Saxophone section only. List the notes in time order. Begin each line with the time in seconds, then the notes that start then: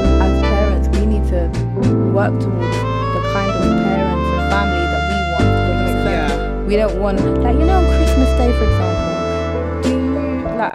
Already playing: G4
0.04 C3 E3 A3
1.81 G3 A4
3.60 D3 D4 A4
5.39 G3 B3 F4 A4
7.17 E3 C4 D4